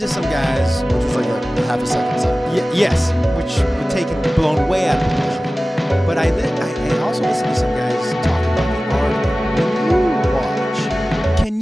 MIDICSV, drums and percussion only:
0, 0, Header, 1, 2, 480
1, 0, Start_track
1, 0, Key_signature, 2, "minor"
1, 0, Tempo, 666667
1, 651, Time_signature, 4, 2, 24, 8
1, 8240, End_track
2, 0, Start_track
2, 0, Title_t, "Drums"
2, 78, Note_on_c, 9, 38, 54
2, 150, Note_off_c, 9, 38, 0
2, 165, Note_on_c, 9, 51, 88
2, 237, Note_off_c, 9, 51, 0
2, 315, Note_on_c, 9, 38, 114
2, 387, Note_off_c, 9, 38, 0
2, 406, Note_on_c, 9, 51, 66
2, 478, Note_off_c, 9, 51, 0
2, 647, Note_on_c, 9, 36, 119
2, 647, Note_on_c, 9, 51, 93
2, 719, Note_off_c, 9, 36, 0
2, 719, Note_off_c, 9, 51, 0
2, 799, Note_on_c, 9, 38, 47
2, 871, Note_off_c, 9, 38, 0
2, 888, Note_on_c, 9, 51, 69
2, 960, Note_off_c, 9, 51, 0
2, 1025, Note_on_c, 9, 51, 44
2, 1097, Note_off_c, 9, 51, 0
2, 1126, Note_on_c, 9, 51, 85
2, 1138, Note_on_c, 9, 38, 113
2, 1198, Note_off_c, 9, 51, 0
2, 1210, Note_off_c, 9, 38, 0
2, 1366, Note_on_c, 9, 51, 66
2, 1379, Note_on_c, 9, 38, 39
2, 1438, Note_off_c, 9, 51, 0
2, 1451, Note_off_c, 9, 38, 0
2, 1519, Note_on_c, 9, 38, 49
2, 1591, Note_off_c, 9, 38, 0
2, 1608, Note_on_c, 9, 36, 115
2, 1608, Note_on_c, 9, 51, 93
2, 1680, Note_off_c, 9, 36, 0
2, 1680, Note_off_c, 9, 51, 0
2, 1849, Note_on_c, 9, 51, 74
2, 1921, Note_off_c, 9, 51, 0
2, 2002, Note_on_c, 9, 38, 45
2, 2074, Note_off_c, 9, 38, 0
2, 2090, Note_on_c, 9, 51, 93
2, 2102, Note_on_c, 9, 38, 116
2, 2162, Note_off_c, 9, 51, 0
2, 2174, Note_off_c, 9, 38, 0
2, 2230, Note_on_c, 9, 51, 43
2, 2302, Note_off_c, 9, 51, 0
2, 2329, Note_on_c, 9, 36, 93
2, 2330, Note_on_c, 9, 51, 66
2, 2401, Note_off_c, 9, 36, 0
2, 2402, Note_off_c, 9, 51, 0
2, 2569, Note_on_c, 9, 36, 117
2, 2570, Note_on_c, 9, 51, 92
2, 2641, Note_off_c, 9, 36, 0
2, 2642, Note_off_c, 9, 51, 0
2, 2811, Note_on_c, 9, 51, 70
2, 2883, Note_off_c, 9, 51, 0
2, 3052, Note_on_c, 9, 51, 83
2, 3064, Note_on_c, 9, 38, 111
2, 3124, Note_off_c, 9, 51, 0
2, 3136, Note_off_c, 9, 38, 0
2, 3190, Note_on_c, 9, 51, 44
2, 3262, Note_off_c, 9, 51, 0
2, 3289, Note_on_c, 9, 36, 97
2, 3291, Note_on_c, 9, 51, 66
2, 3361, Note_off_c, 9, 36, 0
2, 3363, Note_off_c, 9, 51, 0
2, 3531, Note_on_c, 9, 51, 69
2, 3544, Note_on_c, 9, 38, 95
2, 3598, Note_off_c, 9, 51, 0
2, 3598, Note_on_c, 9, 51, 70
2, 3610, Note_off_c, 9, 38, 0
2, 3610, Note_on_c, 9, 38, 92
2, 3668, Note_off_c, 9, 51, 0
2, 3668, Note_on_c, 9, 51, 64
2, 3680, Note_off_c, 9, 38, 0
2, 3680, Note_on_c, 9, 38, 85
2, 3719, Note_off_c, 9, 51, 0
2, 3719, Note_on_c, 9, 51, 65
2, 3731, Note_off_c, 9, 38, 0
2, 3731, Note_on_c, 9, 38, 84
2, 3770, Note_off_c, 9, 51, 0
2, 3770, Note_on_c, 9, 51, 70
2, 3803, Note_off_c, 9, 38, 0
2, 3842, Note_off_c, 9, 51, 0
2, 3920, Note_on_c, 9, 38, 53
2, 3992, Note_off_c, 9, 38, 0
2, 4009, Note_on_c, 9, 51, 92
2, 4081, Note_off_c, 9, 51, 0
2, 4160, Note_on_c, 9, 38, 117
2, 4232, Note_off_c, 9, 38, 0
2, 4249, Note_on_c, 9, 51, 69
2, 4321, Note_off_c, 9, 51, 0
2, 4488, Note_on_c, 9, 36, 115
2, 4488, Note_on_c, 9, 51, 85
2, 4560, Note_off_c, 9, 36, 0
2, 4560, Note_off_c, 9, 51, 0
2, 4640, Note_on_c, 9, 38, 51
2, 4712, Note_off_c, 9, 38, 0
2, 4727, Note_on_c, 9, 51, 73
2, 4799, Note_off_c, 9, 51, 0
2, 4865, Note_on_c, 9, 51, 45
2, 4937, Note_off_c, 9, 51, 0
2, 4966, Note_on_c, 9, 51, 89
2, 4978, Note_on_c, 9, 38, 112
2, 5038, Note_off_c, 9, 51, 0
2, 5050, Note_off_c, 9, 38, 0
2, 5207, Note_on_c, 9, 51, 69
2, 5219, Note_on_c, 9, 38, 38
2, 5279, Note_off_c, 9, 51, 0
2, 5291, Note_off_c, 9, 38, 0
2, 5359, Note_on_c, 9, 38, 51
2, 5431, Note_off_c, 9, 38, 0
2, 5448, Note_on_c, 9, 36, 113
2, 5448, Note_on_c, 9, 51, 86
2, 5520, Note_off_c, 9, 36, 0
2, 5520, Note_off_c, 9, 51, 0
2, 5690, Note_on_c, 9, 51, 72
2, 5762, Note_off_c, 9, 51, 0
2, 5843, Note_on_c, 9, 38, 44
2, 5915, Note_off_c, 9, 38, 0
2, 5930, Note_on_c, 9, 51, 96
2, 5943, Note_on_c, 9, 38, 126
2, 6002, Note_off_c, 9, 51, 0
2, 6015, Note_off_c, 9, 38, 0
2, 6071, Note_on_c, 9, 51, 44
2, 6143, Note_off_c, 9, 51, 0
2, 6170, Note_on_c, 9, 51, 80
2, 6182, Note_on_c, 9, 38, 105
2, 6242, Note_off_c, 9, 51, 0
2, 6254, Note_off_c, 9, 38, 0
2, 6410, Note_on_c, 9, 51, 64
2, 6422, Note_on_c, 9, 38, 35
2, 6482, Note_off_c, 9, 51, 0
2, 6494, Note_off_c, 9, 38, 0
2, 6560, Note_on_c, 9, 38, 45
2, 6632, Note_off_c, 9, 38, 0
2, 6649, Note_on_c, 9, 36, 102
2, 6649, Note_on_c, 9, 51, 76
2, 6721, Note_off_c, 9, 36, 0
2, 6721, Note_off_c, 9, 51, 0
2, 6888, Note_on_c, 9, 51, 89
2, 6901, Note_on_c, 9, 38, 111
2, 6960, Note_off_c, 9, 51, 0
2, 6973, Note_off_c, 9, 38, 0
2, 7026, Note_on_c, 9, 51, 44
2, 7098, Note_off_c, 9, 51, 0
2, 7128, Note_on_c, 9, 51, 69
2, 7129, Note_on_c, 9, 36, 97
2, 7200, Note_off_c, 9, 51, 0
2, 7201, Note_off_c, 9, 36, 0
2, 7369, Note_on_c, 9, 36, 116
2, 7369, Note_on_c, 9, 51, 98
2, 7441, Note_off_c, 9, 36, 0
2, 7441, Note_off_c, 9, 51, 0
2, 7509, Note_on_c, 9, 51, 44
2, 7581, Note_off_c, 9, 51, 0
2, 7611, Note_on_c, 9, 51, 68
2, 7683, Note_off_c, 9, 51, 0
2, 7763, Note_on_c, 9, 38, 52
2, 7835, Note_off_c, 9, 38, 0
2, 7853, Note_on_c, 9, 51, 96
2, 7925, Note_off_c, 9, 51, 0
2, 8003, Note_on_c, 9, 38, 121
2, 8075, Note_off_c, 9, 38, 0
2, 8092, Note_on_c, 9, 51, 70
2, 8164, Note_off_c, 9, 51, 0
2, 8240, End_track
0, 0, End_of_file